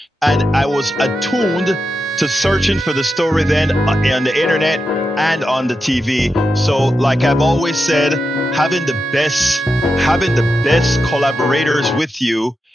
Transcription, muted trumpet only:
0.72 1.17 A#4 medium
1.15 1.60 B4 medium
1.58 2.71 C#5 loud
2.71 3.33 B4 medium
3.32 5.92 G#4 medium
7.66 8.11 A#4 medium
8.10 8.54 B4 medium
8.52 11.99 C#5 loud

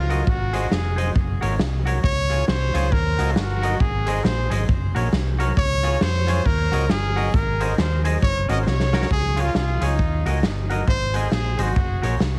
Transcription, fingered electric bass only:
0.00 0.21 C#2 medium
0.27 0.65 G#1 medium
0.71 1.09 F1 medium
1.16 1.38 F#1 loud
1.42 1.57 G#1 loud
1.59 1.97 C2 medium
2.04 2.41 C#2 loud
2.48 2.70 C2 medium
2.74 2.89 C#2 medium
2.92 3.15 D#2 medium
3.18 3.33 C#2 loud
3.36 3.73 G1 medium
3.80 4.18 G#1 loud
4.24 4.47 A#1 medium
4.51 4.66 G#1 medium
4.69 4.91 F#1 medium
4.95 5.10 A#1 medium
5.12 5.50 C2 medium
5.57 5.95 C#2 loud
6.01 6.39 F2 medium
6.45 6.68 D#2 loud
6.72 6.87 C#2 medium
6.90 7.27 G1 medium
7.34 7.71 G#1 loud
7.78 8.16 D#2 medium
8.22 8.45 F#1 loud
8.49 8.64 G#1 loud
8.66 9.04 C2 medium
9.10 9.48 C#2 loud
9.54 9.77 C2 medium
9.81 9.96 C#2 medium
9.99 10.22 D#2 medium
10.25 10.40 C#2 loud
10.42 10.80 G1 medium
10.88 11.25 G#1 medium
11.31 11.54 A#1 medium
11.58 11.73 G#1 medium
11.76 11.99 F#1 medium
12.03 12.18 A#1 medium
12.20 12.39 C2 medium

